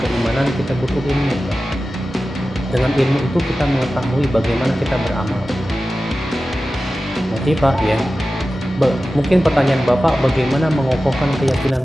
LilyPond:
<<
  \new Staff \with { instrumentName = "String section" } { \time 4/4 \key b \minor \tempo 4 = 144 << { <b fis' d''>1~ | <b fis' d''>1~ | <b fis' d''>1~ | <b fis' d''>4. <a e' a''>4 <b fis' d''>4.~ |
<b fis' d''>1~ | <b fis' d''>1~ | <b fis' d''>1 | } \\ { b'1~ | b'1~ | b'1~ | b'1~ |
b'1~ | b'2~ b'8 a'4.~ | a'1 | } >> }
  \new Staff \with { instrumentName = "Distorted electric guitar" } { \clef bass \time 4/4 \key b \minor <b,, fis, b,>8 <g, d g>8 <b,, fis,>8 <b,, fis,>8 <b,, fis,>8 <b,, fis, b,>8 <b,, fis,>8 <a, e a>8 | <b,, fis,>8 <b,, fis,>8 <b,, fis,>8 <b,, fis,>8 <b,, fis,>8 <g, d g>8 <b,, fis, b,>8 <b,, fis,>8 | <b,, fis, b,>8 <g, d g>8 <b,, fis,>8 <b,, fis,>8 <b,, fis,>8 <b,, fis, b,>8 <b,, fis,>8 <a, e a>8 | <b,, fis,>8 <b,, fis,>8 <b,, fis,>8 <a, e a>4 <b,, fis, b,>8 <e, b, e>8 <b,, fis, b,>8 |
<b,, fis, b,>8 <g, d g>8 <b,, fis,>8 <b,, fis,>8 <b,, fis,>8 <b,, fis, b,>8 <b,, fis,>8 <a, e a>8 | <b,, fis,>8 <b,, fis,>8 <b,, fis,>8 <b,, fis,>8 <b,, fis,>8 <g, d g>8 <b,, fis, b,>8 <b,, fis,>8 | <b,, fis, b,>8 <g, d g>8 <b,, fis,>8 <b,, fis,>8 <b,, fis,>8 <b,, fis, b,>8 <b,, fis,>8 <a, e a>8 | }
  \new Staff \with { instrumentName = "Distorted electric guitar" } { \clef bass \time 4/4 \key b \minor <b,, fis, b,>8 <g, d g>8 <b,, fis,>8 <b,, fis,>8 <b,, fis,>8 <b,, fis, b,>8 <b,, fis,>8 <a, e a>8 | <b,, fis,>8 <b,, fis,>8 <b,, fis,>8 <b,, fis,>8 <b,, fis,>8 <g, d g>8 <b,, fis, b,>8 <b,, fis,>8 | <b,, fis, b,>8 <g, d g>8 <b,, fis,>8 <b,, fis,>8 <b,, fis,>8 <b,, fis, b,>8 <b,, fis,>8 <a, e a>8 | <b,, fis,>8 <b,, fis,>8 <b,, fis,>8 <a, e a>4 <b,, fis, b,>8 <e, b, e>8 <b,, fis, b,>8 |
<b,, fis, b,>8 <g, d g>8 <b,, fis,>8 <b,, fis,>8 <b,, fis,>8 <b,, fis, b,>8 <b,, fis,>8 <a, e a>8 | <b,, fis,>8 <b,, fis,>8 <b,, fis,>8 <b,, fis,>8 <b,, fis,>8 <g, d g>8 <b,, fis, b,>8 <b,, fis,>8 | <b,, fis, b,>8 <g, d g>8 <b,, fis,>8 <b,, fis,>8 <b,, fis,>8 <b,, fis, b,>8 <b,, fis,>8 <a, e a>8 | }
  \new Staff \with { instrumentName = "Distorted electric guitar" } { \clef bass \time 4/4 \key b \minor <b,, fis, b,>8 <g, d g>8 <b,, fis,>8 <b,, fis,>8 <b,, fis,>8 <b,, fis, b,>8 <b,, fis,>8 <a, e a>8 | <b,, fis,>8 <b,, fis,>8 <b,, fis,>8 <b,, fis,>8 <b,, fis,>8 <g, d g>8 <b,, fis, b,>8 <b,, fis,>8 | <b,, fis, b,>8 <g, d g>8 <b,, fis,>8 <b,, fis,>8 <b,, fis,>8 <b,, fis, b,>8 <b,, fis,>8 <a, e a>8 | <b,, fis,>8 <b,, fis,>8 <b,, fis,>8 <a, e a>4 <b,, fis, b,>8 <e, b, e>8 <b,, fis, b,>8 |
<b,, fis, b,>8 <g, d g>8 <b,, fis,>8 <b,, fis,>8 <b,, fis,>8 <b,, fis, b,>8 <b,, fis,>8 <a, e a>8 | <b,, fis,>8 <b,, fis,>8 <b,, fis,>8 <b,, fis,>8 <b,, fis,>8 <g, d g>8 <b,, fis, b,>8 <b,, fis,>8 | <b,, fis, b,>8 <g, d g>8 <b,, fis,>8 <b,, fis,>8 <b,, fis,>8 <b,, fis, b,>8 <b,, fis,>8 <a, e a>8 | }
  \new Staff \with { instrumentName = "Fingered electric bass" } { \clef bass \time 4/4 \key b \minor b,,,8 g,,8 b,,,8 b,,,8 b,,,8 b,,,8 b,,,8 a,,8 | b,,,8 b,,,8 b,,,8 b,,,8 b,,,8 g,,8 b,,,8 b,,,8 | b,,,8 g,,8 b,,,8 b,,,8 b,,,8 b,,,8 b,,,8 a,,8 | b,,,8 b,,,8 b,,,8 a,,4 b,,,8 e,,8 b,,,8 |
b,,,8 g,,8 b,,,8 b,,,8 b,,,8 b,,,8 b,,,8 a,,8 | b,,,8 b,,,8 b,,,8 b,,,8 b,,,8 g,,8 b,,,8 b,,,8 | b,,,8 g,,8 b,,,8 b,,,8 b,,,8 b,,,8 b,,,8 a,,8 | }
  \new DrumStaff \with { instrumentName = "Drums" } \drummode { \time 4/4 <cymc bd>8 <bd cymr>8 <cymr sn>8 cymr8 <bd cymr>8 <bd cymr>8 <cymr sn>8 <bd cymr>8 | <bd cymr>8 cymr8 <cymr sn>8 cymr8 <bd cymr>8 <bd cymr>8 <cymr sn>8 cymr8 | <bd cymr>8 <bd cymr>8 <cymr sn>8 cymr8 <bd cymr>8 <bd cymr>8 <cymr sn>8 <bd cymr>8 | <bd cymr>8 cymr8 <cymr sn>8 <bd cymr>8 cymr8 <bd cymr>8 <cymr sn>8 <bd cymr>8 |
<cymc bd>8 cymr8 <cymr sn>8 cymr8 <bd cymr>8 <bd cymr>8 <cymr sn>8 <bd cymr>8 | <bd cymr>8 cymr8 <cymr sn>8 cymr8 <bd cymr>8 <bd cymr>8 <cymr sn>8 cymr8 | <bd cymr>8 <bd cymr>8 <cymr sn>8 cymr8 <bd cymr>8 <bd cymr>8 <cymr sn>8 <bd cymr>8 | }
>>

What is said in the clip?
keimanan kita butuh ilmu, Pak. Dengan ilmu itu kita mengetahui bagaimana kita beramal. Nanti Pak ya, mungkin pertanyaan Bapak bagaimana mengokohkan keyakinan